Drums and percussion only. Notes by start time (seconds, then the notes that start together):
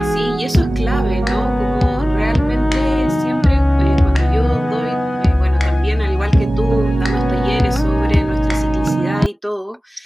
0.55 kick
1.27 finger snap
1.81 kick
2.35 kick
2.72 finger snap
3.44 kick
3.98 kick
4.16 finger snap
5.24 kick
5.61 finger snap
6.33 kick
7.06 finger snap
7.60 kick
8.14 kick
8.50 finger snap
9.22 kick